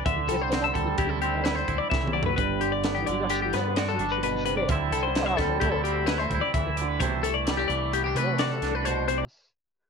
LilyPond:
<<
  \new Staff \with { instrumentName = "Clean electric guitar" } { \time 5/4 \key c \lydian \tempo 4 = 130 e''8 a'16 c''8 e''16 a'8 g'16 a'16 g'8 b'16 c''8 d''16 e''8 d''16 b'16 | b'8 g'16 d''8 g'16 d''8 g'16 g'16 b'8 d''16 a'8 b'16 b'8 b'16 d''16 | e''8 a'16 c''8 e''16 a'8 g'16 a'16 g'8 b'16 c''8 d''16 e''8 d''16 b'16 | c''8 a'16 d''8 g'16 d''8 g'16 g'16 b'8 d''16 a'8 b'16 c''8 c''16 d''16 | }
  \new Staff \with { instrumentName = "Clean electric guitar" } { \time 5/4 \key c \lydian << { r4 c'4 e'8 c'8 e'8 e'4. | r4 b4 d'8 b8 fis'8 d'4. | <g c' e'>4 c'4 e'8 c'8 e'8 e'4. | <e a d' e'>4 g16 a8. b16 d'16 a8 fis'8 d'4. | } \\ { d8 g4 g2~ g8 e8 fis8 | g,8 d4 d2~ d8 b,8 c8 | d8 g4 g2~ g8 e8 d8 | c8 e4 e2~ e8 b,8 c8 | } >> }
  \new Staff \with { instrumentName = "Fingered electric bass" } { \clef bass \time 5/4 \key c \lydian d,8 c,4 d,8 d,4. d,16 r16 c,4 | g,,4. g,,4 g,4 g,,4. | d,8 c,4 d,8 d,4. d,16 r16 d,4 | c,4. c,4 c4 c,4. | }
  \new DrumStaff \with { instrumentName = "Drums" } \drummode { \time 5/4 <hh bd>8 hh8 <hh sn>8 <hh bd>8 <hh bd>8 hh8 <hh sn>8 <hh bd>8 \tuplet 3/2 { <bd sn>8 toml8 tomfh8 } | <hh bd>8 hh8 <hh sn>8 hh8 hh8 <hh sn>8 <hh sn>8 hh8 hh8 hh8 | <hh bd>8 hh8 <hh sn>8 <hh bd sn>8 <hh bd>8 hh8 <hh sn>8 <hh bd>8 <hh bd>8 hh8 | <hh bd>8 hh8 <hh sn>8 hh8 hh8 hh8 <hh sn>8 <hh sn>8 hh8 hh8 | }
>>